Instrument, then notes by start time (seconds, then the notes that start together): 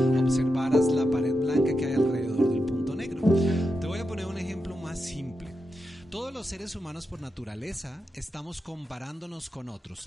felt piano
Already playing: C3 C4 F4 G4
0.73 C4 F4 A4
1.55 C4 F4 G4
1.96 C4 F4 G4
2.38 C4 F4 G4
3.23 F2 A3 F4
3.30 G4